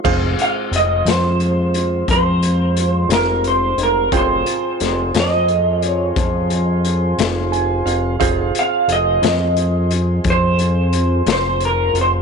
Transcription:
0.04 0.36 F1 loud
0.04 4.08 G#3 medium
0.04 4.09 C4 medium
0.04 4.08 F4 medium
0.04 4.08 G#4 soft
0.04 4.08 C5 medium
0.04 4.08 C5 soft
0.04 4.08 F5 medium
0.04 kick loud
0.04 crash medium
0.39 0.51 F5 medium
0.39 closed hi-hat soft
0.71 1.03 F1 medium
0.71 closed hi-hat medium
0.76 1.09 D#5 medium
1.05 2.04 F2 medium
1.05 2.10 C5 medium
1.05 snare medium
1.05 closed hi-hat medium
1.40 closed hi-hat soft
1.74 closed hi-hat soft
2.08 3.06 F2 medium
2.08 3.08 C5 medium
2.08 kick medium
2.08 closed hi-hat medium
2.42 closed hi-hat medium
2.77 closed hi-hat medium
3.09 3.74 F1 medium
3.09 snare medium
3.09 closed hi-hat medium
3.13 3.44 A#4 medium
3.44 3.81 C5 medium
3.44 closed hi-hat medium
3.78 4.09 F1 medium
3.78 closed hi-hat soft
3.83 4.16 A#4 medium
4.11 4.43 F1 loud
4.11 4.46 F#3 medium
4.11 4.46 A3 medium
4.11 4.46 C#4 medium
4.11 8.16 F4 soft
4.11 8.16 G#4 soft
4.11 4.44 C5 medium
4.11 8.16 C5 soft
4.11 8.16 G5 soft
4.11 kick medium
4.11 closed hi-hat medium
4.17 5.19 C5 medium
4.46 8.16 C4 medium
4.46 8.16 F4 medium
4.46 8.16 G#4 medium
4.46 8.16 C5 soft
4.46 closed hi-hat medium
4.80 5.12 F1 medium
4.80 snare soft
4.80 closed hi-hat medium
5.14 6.12 F2 medium
5.14 snare loud
5.14 closed hi-hat medium
5.20 5.87 D#5 medium
5.48 closed hi-hat soft
5.82 closed hi-hat soft
5.87 6.15 C#5 medium
6.16 7.14 F2 medium
6.16 kick medium
6.16 closed hi-hat medium
6.50 closed hi-hat soft
6.85 closed hi-hat soft
7.18 7.82 F1 medium
7.18 snare medium
7.18 closed hi-hat medium
7.52 7.84 G#5 soft
7.52 closed hi-hat medium
7.86 8.17 F1 medium
7.86 8.17 F5 soft
7.86 closed hi-hat soft
8.19 8.52 F1 loud
8.19 12.22 C4 medium
8.19 12.22 F4 medium
8.19 12.22 F4 soft
8.19 12.22 G#4 medium
8.19 12.22 G#4 soft
8.19 12.22 C5 medium
8.19 12.22 C5 soft
8.19 12.22 F5 medium
8.19 kick medium
8.19 closed hi-hat medium
8.55 closed hi-hat medium
8.59 8.92 F5 medium
8.88 9.19 F1 medium
8.88 closed hi-hat medium
8.92 9.88 D#5 medium
9.22 10.20 F2 medium
9.22 snare medium
9.22 closed hi-hat medium
9.57 closed hi-hat medium
9.91 closed hi-hat medium
10.24 11.22 F2 medium
10.24 kick medium
10.24 closed hi-hat medium
10.30 11.31 C5 medium
10.59 closed hi-hat soft
10.93 closed hi-hat medium
11.26 11.90 F1 medium
11.26 snare loud
11.26 closed hi-hat medium
11.32 11.64 C5 medium
11.60 closed hi-hat medium
11.65 11.94 A#4 medium
11.94 12.22 F1 medium
11.94 closed hi-hat soft
12.01 12.09 C5 medium

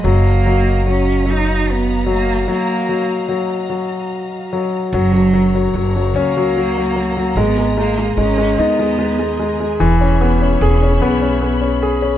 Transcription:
0.00 4.88 F#4 medium
0.00 4.88 D#5 medium
0.00 4.88 F5 medium
0.00 4.88 A#5 medium
0.04 2.44 F#1 loud
0.04 0.45 F#3 medium
0.04 0.87 A#3 loud
0.46 0.85 F#3 medium
0.87 1.24 F#3 medium
0.87 1.31 C#4 medium
1.26 2.05 F#3 medium
1.26 1.71 D#4 loud
1.70 2.09 B3 loud
2.06 2.46 F#3 medium
2.11 2.47 A#3 medium
2.48 2.88 F#3 medium
2.48 3.37 A#3 loud
2.89 3.27 F#3 medium
3.29 3.68 F#3 medium
3.70 4.51 F#3 soft
4.53 4.92 F#3 medium
4.92 5.70 F#1 loud
4.92 5.11 F#3 medium
4.92 5.71 F#3 loud
4.92 7.34 F#4 medium
4.92 7.33 A#4 medium
4.92 7.34 C#5 medium
4.92 9.76 A#5 medium
5.13 5.32 F#3 soft
5.34 5.54 F#3 medium
5.55 5.74 F#3 soft
5.74 6.12 F#1 medium
5.74 5.95 F#3 medium
5.96 6.36 F#3 medium
6.14 7.32 C#2 medium
6.14 7.39 A#3 medium
6.14 7.33 C#4 medium
6.37 6.56 F#3 medium
6.57 6.76 F#3 medium
6.78 6.95 F#3 medium
6.96 7.16 F#3 medium
7.17 7.36 F#3 medium
7.34 8.13 G#1 loud
7.34 7.56 G#3 medium
7.34 7.77 B3 loud
7.34 12.17 G#4 medium
7.34 9.77 A#4 medium
7.34 9.77 D#5 medium
7.58 7.76 G#3 medium
7.77 7.97 G#3 medium
7.77 8.16 A#3 medium
7.98 8.16 G#3 soft
8.17 8.55 G#1 medium
8.17 8.36 G#3 medium
8.17 8.61 C#4 loud
8.38 8.78 G#3 medium
8.58 9.76 D#2 medium
8.58 9.50 B3 loud
8.58 9.77 D#4 medium
8.79 8.97 G#3 soft
8.99 9.18 G#3 medium
9.19 9.38 G#3 medium
9.39 9.59 G#3 medium
9.60 9.80 G#3 medium
9.79 10.57 E1 medium
9.79 12.17 E3 medium
9.79 12.17 C#5 medium
9.79 12.17 E5 medium
9.79 12.17 B5 medium
10.01 10.40 C#4 medium
10.21 11.00 B3 medium
10.42 10.81 C#4 soft
10.61 10.99 E1 loud
10.61 11.81 G#4 medium
10.82 11.20 C#4 medium
11.01 12.17 B1 medium
11.01 11.40 B3 medium
11.22 11.60 C#4 medium
11.41 12.17 B3 soft
11.62 12.01 C#4 medium
11.83 12.17 G#4 medium
12.02 12.17 C#4 medium

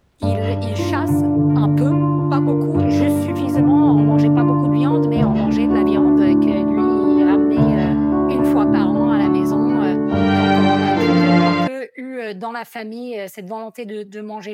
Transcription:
0.22 2.73 G2 soft
0.22 2.70 G2 soft
0.50 0.96 D4 soft
0.65 1.48 A#3 soft
0.79 1.24 F4 soft
1.08 3.54 D3 soft
1.08 1.53 D4 soft
1.35 1.80 D3 soft
1.49 3.14 A#3 soft
1.63 2.08 D4 soft
1.91 2.36 F4 soft
1.91 4.37 F4 soft
2.18 2.63 D4 soft
2.33 6.23 D4 soft
2.47 2.91 A#4 soft
2.74 5.13 G2 soft
2.74 5.21 G2 soft
3.01 3.45 D4 soft
3.15 3.96 A#3 soft
3.28 3.72 F4 soft
3.54 5.16 D3 soft
3.54 3.99 D4 soft
3.83 4.27 D3 soft
3.97 5.21 A#3 soft
4.11 4.54 D4 soft
4.36 4.80 F4 soft
4.36 5.21 F4 soft
4.64 5.06 D4 soft
4.90 5.17 A#4 soft
5.16 7.52 D2 soft
5.16 7.55 D3 soft
5.43 5.86 D4 soft
5.70 6.13 F#4 soft
5.97 8.38 A3 soft
5.97 6.40 D4 soft
6.24 6.66 A2 soft
6.50 6.93 D4 soft
6.77 7.19 F#4 soft
6.77 9.23 A4 soft
7.03 7.46 D4 soft
7.17 9.68 F#4 soft
7.30 7.73 A4 soft
7.56 10.09 D2 soft
7.56 10.16 D3 soft
7.85 8.28 D4 soft
8.12 8.56 F#4 soft
8.38 10.16 A3 soft
8.38 8.84 D4 soft
8.67 9.13 A2 soft
8.95 9.42 D4 soft
9.23 9.71 F#4 soft
9.23 10.17 A4 soft
9.51 10.00 D4 soft
9.69 10.16 F#4 soft
9.82 10.12 A4 soft
10.11 10.94 G2 soft
10.11 11.68 G2 soft
10.11 10.93 D3 soft
10.11 10.94 G3 soft
10.11 10.52 A#4 soft
10.11 10.93 G5 soft
10.55 11.37 F4 soft
10.55 11.68 A4 soft
10.96 11.68 F3 soft
10.96 11.68 A#3 soft
10.96 11.68 D4 soft
10.96 11.68 F4 soft
10.96 11.68 A#4 soft
10.96 11.68 F5 soft
11.39 11.68 F4 soft

